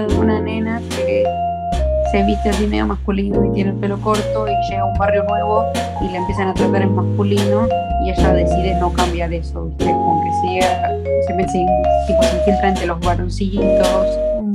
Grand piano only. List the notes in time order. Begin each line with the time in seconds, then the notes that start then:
Already playing: A#4 G5
0.06 F#3 C4
0.11 D#4 F4
0.17 A4
3.31 G#3 A#3 C#4 F4
3.35 A#4
5.36 C5
5.56 C#5
5.76 F5
5.96 G#5
6.18 A#5
6.37 C6
6.59 G#3 B3 D#4 F#4 A#4
8.17 E3 F3 B3 C#4
8.21 A4
9.80 A#3 C#4 F4 F#4 G#4
13.56 G3 A#3 C#4 F4 A#4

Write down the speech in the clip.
de una nena que se viste así medio masculino y tiene el pelo corto y llega a un barrio nuevo y la empiezan a tratar en masculino y ella decide no cambiar eso, ¿viste? Como que sigue, se, tipo, se infiltra entre los varoncitos, Mm.